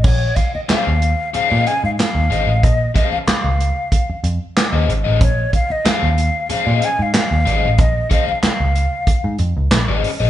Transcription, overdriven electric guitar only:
\new Staff \with { instrumentName = "Overdriven electric guitar" } { \time 4/4 \key bes \minor \tempo 4 = 93 r4 <des' aes' c'' f''>16 r8. <des' aes' c'' f''>16 <des' aes' c'' ees''>16 r4 <des' aes' c'' ees''>16 r16 | r8 <des' aes' c'' f''>16 r2 r8 <des' aes' c'' ees''>16 r16 <des' aes' c'' ees''>16 | r4 <des' aes' c'' f''>16 r8. <des' aes' c'' f''>16 <des' aes' c'' ees''>16 r4 <des' aes' c'' ees''>16 r16 | r8 <des' aes' c'' f''>16 r2 r8 <des' aes' c'' ees''>16 r16 <des' aes' c'' ees''>16 | }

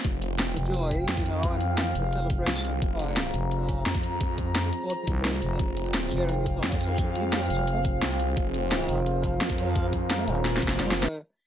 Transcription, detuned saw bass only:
\new Staff \with { instrumentName = "Detuned saw bass" } { \clef bass \time 4/4 \key f \minor \tempo 4 = 173 f,,4. r4. f,4~ | f,4. r4. c,4 | f,,4. r4. f,4~ | f,4. r2 r8 |
f,,4. r4. f,4~ | f,4. r4. c,4 | f,,4. r4. f,4~ | f,4. r4. f,,4 | }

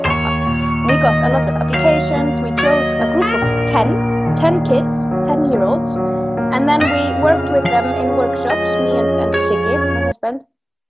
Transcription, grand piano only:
\new Staff \with { instrumentName = "Grand piano" } { \clef bass \time 4/4 \key ees \minor \tempo 4 = 71 ees,8 bes,8 ees8 bes8 ges8 bes8 ges8 bes8 | bes,,8 bes,8 ees8 bes8 ges8 bes8 ges8 bes8 | f,8 des8 f8 des'8 aes8 des'8 aes8 des'8 | }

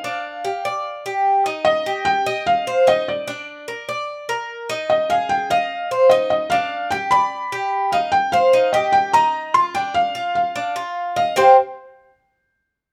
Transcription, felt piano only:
\new Staff \with { instrumentName = "Felt piano" } { \time 4/4 \key g \phrygian \tempo 4 = 148 f''2~ f''8 r4. | ees''4 g''4 f''4 ees''8 d''8~ | d''2~ d''8 r4. | ees''8 f''8 g''8 f''4. ees''8 ees''8 |
f''4 g''8 b''2 f''8 | \key c \minor g''8 f''4 ees''8 g''8 bes''4 c'''8 | g''8 f''4 f''2 f''8 | c''8 r2. r8 | }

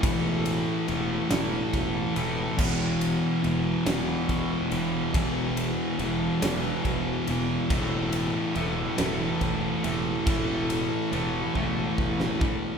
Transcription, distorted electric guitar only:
\new Staff \with { instrumentName = "Distorted electric guitar" } { \clef bass \time 6/8 \key a \lydian \tempo 4. = 47 <a, e a>4 <a, e a>8 <a, e a>4 <a, e a>8 | <e, b, e>4 <e, b, e>8 <e, b, e>4 <e, b, e>8 | <e, b, e>4 <e, b, e>8 <e, b, e>4 <e, b, e>8 | <a, e a>4 <a, e a>8 <a, e a>4 <a, e a>8 |
<a, e a>4 <a, e a>8 <a, e a>4 <a, e a>8 | }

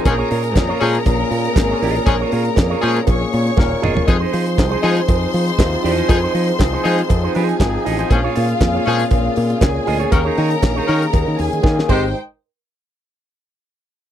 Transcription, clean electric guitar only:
\new Staff \with { instrumentName = "Clean electric guitar" } { \time 4/4 \key bes \dorian \tempo 4 = 119 r16 <f' aes' des''>16 <f' aes' des''>16 r8 <f' aes' des''>16 <f' aes' des''>16 r4. <f' aes' des''>16 <f' aes' ees''>8 | r16 <f' aes' des''>16 <f' aes' des''>16 r8 <f' aes' des''>16 <f' aes' des''>16 r4. r16 <f' aes' ees''>16 <f' aes' des''>16 | r16 <ees' aes' c''>16 <ees' aes' c''>16 r8 <ees' aes' c''>16 <ees' aes' c''>16 r4. r16 <ees' aes' ees''>16 <ees' aes' c''>16 | r16 <ees' aes' c''>16 <ees' aes' c''>16 r8 <ees' aes' c''>16 <ees' aes' c''>16 r8 <ees' aes' c''>16 <ees' aes' c''>8 r8 <ees' aes' ees''>16 <ees' aes' c''>16 |
r16 <f' aes' des''>16 <f' aes' des''>16 r8 <f' aes' des''>16 <f' aes' des''>16 r4. r16 <f' aes' ees''>16 <f' aes' des''>16 | r16 <ees' aes' des''>16 <ees' aes' des''>16 r8 <ees' aes' des''>16 <ees' aes' des''>16 r4. r16 <ees' g' c''>16 r16 | r1 | }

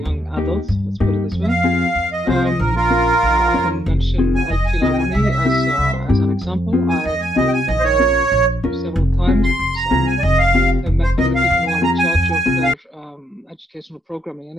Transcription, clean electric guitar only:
\new Staff \with { instrumentName = "Clean electric guitar" } { \time 4/4 \key f \minor \tempo 4 = 188 << { r1 | r1 | r1 | r1 |
r2 r8 c''8 g''4 | r1 | r1 | r1 |
r1 | r1 | } \\ { r4 <bes ees' g'>8 r4. <bes ees' g'>8 r8 | r4 <c' f' aes'>8 r4. <c' f' aes'>8 r8 | r4 <des' f' bes'>8 r4. <des' f' des''>8 r8 | r4 <c' f' aes'>8 r4. <c' f' aes'>8 r8 |
r4 <c' e' g'>8 r4. <c' e' g'>8 r8 | r4 <c' f' aes'>8 r4. <c' f' g'>8 r8 | r4 <des' f' bes'>8 r4. <des' f' bes'>8 r8 | r4 <c' f' aes'>8 r4. <c' f' aes'>8 r8 |
r4 <c' f' g'>8 r4. <c' f' bes'>8 r8 | r4 <c' f' aes'>8 r4. <c' f' aes'>8 r8 | } >> }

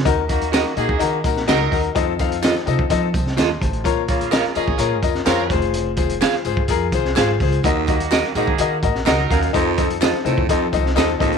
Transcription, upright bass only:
\new Staff \with { instrumentName = "Upright bass" } { \clef bass \time 4/4 \key ees \dorian \tempo 4 = 126 ees,4~ ees,16 r16 bes,16 ees,16 ees8 bes,,8 des,8 ees,8 | f,4~ f,16 r16 c16 f,16 f8 c,8 ees,8 a,,8 | bes,,4~ bes,,16 r16 f,16 bes,,16 bes,8 f,8 f,8 f,,8~ | f,,4~ f,,16 r16 aes,,16 ees,16 f,8 c,8 aes,,8 des,8 |
ees,4~ ees,16 r16 bes,16 ees,16 ees8 bes,,8 des,8 ees,8 | f,4~ f,16 r16 c16 f,16 f8 c,8 ees,8 a,,8 | }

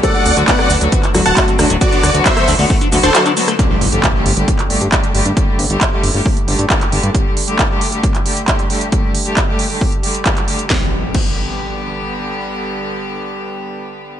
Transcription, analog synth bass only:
\new Staff \with { instrumentName = "Analog synth bass" } { \clef bass \time 4/4 \key g \major \tempo 4 = 135 r8 d,16 d,16 r8 d,16 d,16 r8 d,16 d,,16 r8 d,16 d,,16 | r8 d,16 d,16 r8 d,16 d,16 r8 d,16 d,,16 r4 | r8 g,,16 g,,16 r8 g,,16 g,,16 r8 g,,16 g,16 r8 g,,16 g,16 | r8 g,,16 g,,16 r8 g,,16 g,,16 r8 g,,16 g,16 r8 g,,16 g,16 |
r1 | r1 | r1 | r1 | }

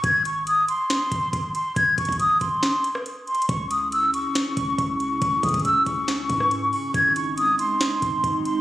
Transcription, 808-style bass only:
\new Staff \with { instrumentName = "808-style bass" } { \clef bass \time 4/4 \key cis \minor \tempo 4 = 139 gis,,4. r4 gis,,8 gis,,8 r8 | gis,,8 gis,,16 dis,16 gis,,8 gis,,8 r2 | cis,4. r4 cis,8 cis,4 | cis,8 cis16 bis,,16 cis,8 cis,4 gis,4 r8 |
gis,,4. r4 gis,,8 gis,,8 r8 | }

